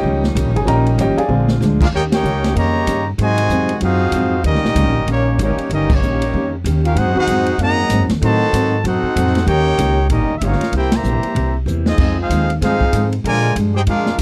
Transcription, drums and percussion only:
0.04 kick
0.24 snare
0.36 kick, hi-hat pedal, ride
0.56 ride
0.67 kick, ride
0.86 ride
0.98 kick, hi-hat pedal, ride
1.18 ride
1.48 snare
1.62 snare, hi-hat pedal
1.81 kick, crash
1.93 kick
2.12 snare, ride
2.25 hi-hat pedal
2.44 snare, ride
2.56 kick, ride
2.87 kick, hi-hat pedal, ride
3.19 kick, ride
3.38 ride
3.49 kick, hi-hat pedal
3.69 ride
3.81 kick, ride
4.12 kick, hi-hat pedal, ride
4.44 kick, ride
4.55 snare
4.65 snare
4.75 kick, hi-hat pedal, ride
5.07 kick, ride
5.39 kick, hi-hat pedal, ride
5.58 ride
5.70 kick, ride
5.90 kick, crash
6.02 hi-hat pedal
6.22 ride
6.34 kick
6.65 kick, hi-hat pedal, ride
6.85 ride
6.96 kick, ride
7.27 kick, hi-hat pedal, ride
7.46 ride
7.59 kick, ride
7.90 kick, hi-hat pedal, ride
8.09 snare, ride
8.22 kick, ride
8.53 kick, hi-hat pedal, ride
8.84 kick, ride
9.16 kick, hi-hat pedal, ride
9.27 snare
9.35 snare, ride
9.47 kick, ride
9.78 kick, hi-hat pedal, ride
10.10 kick, ride
10.41 kick, hi-hat pedal, ride
10.53 snare
10.61 snare, ride
10.73 kick, ride
10.92 snare, ride
11.04 hi-hat pedal
11.23 ride
11.36 kick, ride
11.67 hi-hat pedal
11.86 snare
11.98 kick, crash
12.30 kick, hi-hat pedal, ride
12.50 ride
12.62 kick, snare, ride
12.81 kick
12.93 kick, hi-hat pedal, ride
13.13 ride
13.25 kick, ride
13.56 kick, hi-hat pedal, ride
13.87 kick, ride
14.06 snare
14.18 kick, hi-hat pedal, ride

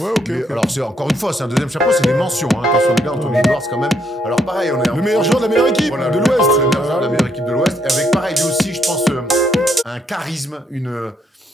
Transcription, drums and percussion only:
0.16 kick
0.63 kick
1.10 kick
1.57 kick
2.04 kick
2.51 kick
2.97 kick
3.44 kick
3.91 kick
4.38 kick
4.85 kick
5.32 kick
5.79 kick
6.25 kick
6.72 kick
7.19 kick
7.66 kick
7.90 open hi-hat
8.13 kick
8.36 open hi-hat
8.60 kick
8.83 open hi-hat
9.07 kick
9.30 open hi-hat
9.54 kick
9.67 open hi-hat
9.77 open hi-hat

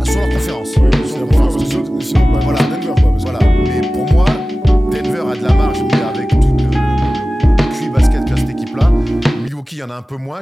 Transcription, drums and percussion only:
0.06 closed hi-hat
0.31 closed hi-hat
0.35 snare
0.48 closed hi-hat
0.73 kick, closed hi-hat
0.92 snare, closed hi-hat
1.15 closed hi-hat
1.31 kick, closed hi-hat
1.61 closed hi-hat
1.71 closed hi-hat
2.00 closed hi-hat
2.15 kick, closed hi-hat
2.41 closed hi-hat
2.57 snare, closed hi-hat
2.82 closed hi-hat
2.97 kick, closed hi-hat
3.26 closed hi-hat
3.40 kick, closed hi-hat
3.66 closed hi-hat
3.83 closed hi-hat
4.07 kick, closed hi-hat
4.26 snare, closed hi-hat
4.49 closed hi-hat
4.65 kick, closed hi-hat
4.95 closed hi-hat
5.04 closed hi-hat
5.35 closed hi-hat
5.49 kick, closed hi-hat
5.75 closed hi-hat
5.90 snare, closed hi-hat
6.15 closed hi-hat
6.29 kick, closed hi-hat
6.59 closed hi-hat
6.72 closed hi-hat
6.98 closed hi-hat
7.02 snare
7.15 closed hi-hat
7.40 kick, closed hi-hat
7.58 snare, closed hi-hat
7.82 closed hi-hat
7.97 kick, closed hi-hat
8.27 closed hi-hat
8.37 closed hi-hat
8.67 closed hi-hat
8.81 kick, closed hi-hat
9.07 closed hi-hat
9.22 snare, closed hi-hat

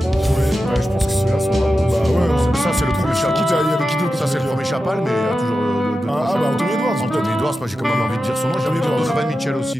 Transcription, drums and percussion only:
0.01 closed hi-hat
0.13 kick, closed hi-hat
0.25 kick, closed hi-hat
0.51 snare, closed hi-hat
0.76 kick, closed hi-hat
1.01 kick, closed hi-hat
1.15 closed hi-hat
1.27 closed hi-hat
1.52 snare, closed hi-hat
1.78 closed hi-hat
1.91 snare, closed hi-hat
2.04 snare
2.15 high tom
2.41 mid tom
2.54 snare
2.78 kick
2.91 kick

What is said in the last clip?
Bah, je pense que ceux-là sont vraiment au-dessus. Bah ouais, Non, hein. Ça, ça, c'est le premier t'a- Il y avait qui d'autre que Ça, tu c'est voulais le dire premier chapal, mais il y a toujours euh, deux, deux, Ah, trois ah, bah, chapeaux. Anthony Edwards, Anthony peut-être. Edwards, moi j'ai quand Oui. même envie de dire son nom. J'ai Anthony envie de dire Edwards. Donovan Mitchell aussi.